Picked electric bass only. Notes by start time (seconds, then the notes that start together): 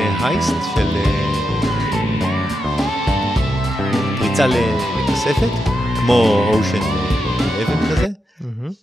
Already playing: G2
0.34 E2
0.77 E2
1.05 D2
1.49 A1
1.93 A1
2.21 F#2
2.64 D2
3.07 G2
3.36 C2
3.79 G2
4.21 G2
4.52 E2
4.95 C2
5.37 A#1
5.67 B1
6.10 F#2
6.53 F#2
6.82 D2
7.25 B1
7.69 D#2
7.96 E2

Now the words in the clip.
הייסט של uh, uh, נו, פריצה ל, לכספת, כמו אושן uh, 11 כזה, זה- מהמם.